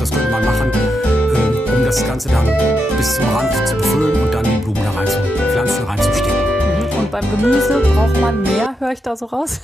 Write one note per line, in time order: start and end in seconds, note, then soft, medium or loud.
0.00 0.30 D2 medium
0.11 0.22 D3 medium
0.11 0.22 A3 medium
0.11 0.22 C4 medium
0.11 0.22 F#4 medium
0.11 0.69 F#4 medium
0.11 0.23 A4 medium
0.11 0.78 C5 medium
0.30 0.42 C4 soft
0.30 0.42 F#4 soft
0.30 0.42 A4 medium
0.42 0.92 A1 medium
0.42 0.62 D3 medium
0.42 0.62 A3 medium
0.42 0.62 C4 medium
0.42 0.62 F#4 medium
0.42 0.62 A4 medium
0.73 0.84 D3 medium
0.73 0.84 A3 medium
0.73 0.84 C4 medium
0.73 1.06 D4 medium
0.73 0.84 F#4 medium
0.73 0.84 A4 medium
0.73 1.08 B4 medium
1.03 1.54 D2 medium
1.03 1.23 D3 medium
1.03 1.23 A3 medium
1.03 1.23 C4 medium
1.03 1.66 C4 medium
1.03 1.24 F#4 medium
1.03 1.24 A4 medium
1.03 1.67 A4 medium
1.34 1.45 D3 medium
1.34 1.46 A3 medium
1.34 1.46 C4 medium
1.34 1.46 F#4 medium
1.34 1.46 A4 medium
1.53 1.66 C4 soft
1.53 1.66 F#4 soft
1.53 1.65 A4 soft
1.65 2.15 A1 medium
1.65 1.85 D3 medium
1.65 1.86 A3 medium
1.65 1.86 C4 medium
1.65 2.12 D4 medium
1.65 1.86 F#4 medium
1.65 1.86 A4 medium
1.65 2.12 B4 medium
1.96 2.07 D3 medium
1.96 2.07 A3 medium
1.96 2.07 C4 medium
1.96 2.08 F#4 medium
1.96 2.07 A4 medium
2.28 2.77 D2 medium
2.28 2.47 D3 medium
2.28 2.47 A3 medium
2.28 2.47 C4 medium
2.28 2.47 F#4 medium
2.28 2.48 A4 medium
2.45 2.76 A4 medium
2.45 2.80 E5 medium
2.59 2.69 D3 medium
2.59 2.69 A3 medium
2.59 2.69 C4 medium
2.59 2.70 F#4 medium
2.59 2.69 A4 medium
2.76 2.90 C4 soft
2.76 2.88 F#4 medium
2.76 2.89 F#4 soft
2.76 2.89 A4 medium
2.76 2.92 D5 medium
2.89 3.16 C2 medium
2.89 3.09 D3 medium
2.89 3.10 A3 medium
2.89 3.09 C4 medium
2.89 3.18 F#4 medium
2.89 3.10 F#4 medium
2.89 3.09 A4 medium
2.89 3.24 C5 medium
3.20 3.46 B1 medium
3.20 3.31 D3 medium
3.20 3.32 A3 medium
3.20 3.31 C4 medium
3.20 3.39 F#4 medium
3.20 3.32 F#4 medium
3.20 3.32 A4 medium
3.20 3.42 D5 medium
3.39 3.51 G4 medium
3.39 3.52 E5 medium
3.50 4.00 A1 medium
3.50 3.70 E3 medium
3.50 3.70 G3 medium
3.50 3.71 C4 medium
3.50 3.70 E4 medium
3.50 3.71 E4 medium
3.50 3.71 A4 medium
3.50 3.75 C5 medium
3.70 4.62 C4 medium
3.70 4.64 A4 medium
3.82 3.93 E3 medium
3.82 3.93 G3 medium
3.82 3.93 C4 medium
3.82 3.93 E4 medium
3.82 3.93 A4 medium
4.01 4.13 C4 soft
4.01 4.13 E4 soft
4.01 4.13 A4 soft
4.13 4.62 D2 medium
4.13 4.33 D3 medium
4.13 4.33 A3 medium
4.13 4.33 C4 medium
4.13 4.33 F#4 medium
4.13 4.33 A4 medium
4.44 4.54 D3 medium
4.44 4.54 A3 medium
4.44 4.55 C4 medium
4.44 4.55 F#4 medium
4.44 4.55 A4 medium
4.75 5.24 G1 medium
4.75 4.94 D3 medium
4.75 4.94 F3 medium
4.75 4.94 B3 medium
4.75 4.94 D4 medium
4.75 4.95 G4 medium
4.92 5.22 D4 medium
4.96 5.27 B4 medium
5.06 5.16 D3 medium
5.06 5.16 F3 medium
5.06 5.17 B3 medium
5.06 5.16 D4 medium
5.06 5.17 G4 medium
5.22 5.36 B3 soft
5.22 5.35 C4 medium
5.22 5.36 D4 soft
5.22 5.36 G4 medium
5.22 5.37 A4 medium
5.35 5.85 D2 medium
5.35 5.56 D3 medium
5.35 5.56 F3 medium
5.35 5.56 B3 medium
5.35 5.81 D4 medium
5.35 5.56 D4 medium
5.35 5.56 G4 medium
5.35 5.83 B4 medium
5.68 5.78 D3 medium
5.68 5.78 F3 medium
5.68 5.78 B3 medium
5.68 5.78 D4 medium
5.68 5.78 G4 medium
5.97 6.47 G1 medium
5.97 6.17 D3 medium
5.97 6.17 F3 medium
5.97 6.18 B3 medium
5.97 6.18 D4 medium
5.97 6.14 F4 medium
5.97 6.18 G4 medium
5.97 6.15 D5 medium
6.16 7.04 F4 medium
6.16 7.05 D5 medium
6.28 6.39 D3 medium
6.28 6.40 F3 medium
6.28 6.40 B3 medium
6.28 6.40 D4 medium
6.28 6.40 G4 medium
6.46 6.60 B3 soft
6.46 6.59 D4 soft
6.46 6.59 G4 soft
6.59 7.08 D2 medium
6.59 6.79 D3 medium
6.59 6.79 F3 medium
6.59 6.80 B3 medium
6.59 6.80 D4 medium
6.59 6.80 G4 medium
6.91 7.01 D3 medium
6.91 7.02 F3 medium
6.91 7.02 B3 medium
6.91 7.02 D4 medium
6.91 7.02 G4 medium
7.21 7.70 G1 medium
7.21 7.41 D3 medium
7.21 7.41 F3 medium
7.21 7.41 B3 medium
7.21 7.41 D4 medium
7.21 7.42 G4 medium
7.39 7.68 D4 medium
7.43 7.70 B4 medium
7.52 7.63 D3 medium
7.52 7.63 F3 medium
7.52 7.63 B3 medium
7.52 7.63 D4 medium
7.52 7.63 G4 medium
7.71 7.83 B3 soft
7.71 7.83 C4 medium
7.71 7.83 D4 soft
7.71 7.83 G4 medium
7.71 7.88 A4 medium
7.82 8.32 D2 medium
7.82 8.03 D3 medium
7.82 8.03 F3 medium
7.82 8.45 B3 medium
7.82 8.03 B3 medium
7.82 8.03 D4 medium
7.82 8.03 G4 medium
7.82 8.50 G4 medium
8.14 8.25 D3 medium
8.14 8.25 F3 medium
8.14 8.25 B3 medium
8.14 8.25 D4 medium
8.14 8.25 G4 medium
8.44 8.66 D2 medium
8.44 8.64 D3 medium
8.44 8.65 A3 medium
8.44 8.66 C4 medium
8.44 8.65 C4 medium
8.44 8.65 F#4 medium
8.44 8.65 A4 medium
8.49 8.66 A4 medium